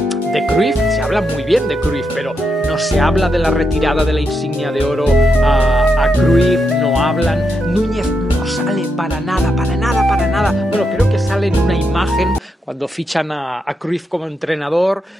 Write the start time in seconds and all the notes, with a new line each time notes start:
Already playing: G3 B3 F4 A4
0.22 F5, closed hi-hat
0.48 C#4 F#4 G#4, kick, cross-stick, closed hi-hat
0.75 A1 A3 E5, kick, closed hi-hat
1.02 C#5, closed hi-hat
1.29 cross-stick, closed hi-hat
1.56 C#4 F#4 G#4 B4, closed hi-hat
1.83 E2 E3, kick, closed hi-hat
2.10 cross-stick, closed hi-hat
2.37 C#4 F#4 G#4 D#5, closed hi-hat
2.64 kick, closed hi-hat
2.91 F1 F3 A3 D#4 G4 D5, kick, cross-stick, closed hi-hat
3.17 B4, closed hi-hat
3.44 A3 D#4 G4, closed hi-hat
3.71 A4, kick, closed hi-hat
3.99 C2 C3, kick, cross-stick, closed hi-hat
4.26 A3 D#4 G4, closed hi-hat
4.53 C5, closed hi-hat
4.80 kick, cross-stick, closed hi-hat
5.06 E1 E3 B3 C#4 G#4 E5, kick, closed hi-hat
5.33 B3 C#4 G#4 D#5, closed hi-hat
5.60 cross-stick, closed hi-hat
5.87 closed hi-hat
6.14 B1 B2 B3 C#4 G#4 C#5, kick, closed hi-hat
6.41 cross-stick, closed hi-hat
6.68 E5, closed hi-hat
6.95 F3 B3 D4, kick, closed hi-hat
7.22 G1 G2 D5, kick, cross-stick, closed hi-hat
7.49 closed hi-hat
7.61 B4
7.76 A4, closed hi-hat
8.03 F3 B3 D4, kick, closed hi-hat
8.30 D2 D3 B4, kick, cross-stick, closed hi-hat
8.57 F3 B3 D4, closed hi-hat
8.83 closed hi-hat
9.10 kick, cross-stick, closed hi-hat
9.35 C2 C3 G3 E4 B4, kick, closed hi-hat
9.39 B3 C4 E4 G5
9.65 closed hi-hat
9.91 G5, cross-stick, closed hi-hat
10.18 G3 B3 E4 E5, kick, closed hi-hat
10.45 G2 D5, kick, closed hi-hat
10.72 G3 E4 E5, cross-stick, closed hi-hat
10.98 G2 E4 C5 G5 B5, closed hi-hat
11.26 kick, closed hi-hat
11.51 C2 C3 G#3 A#3 E4 A#4 C5, kick, cross-stick, closed hi-hat
11.57 G#5
11.81 closed hi-hat
12.08 A#5, closed hi-hat
12.35 G#3 A#3, kick, closed hi-hat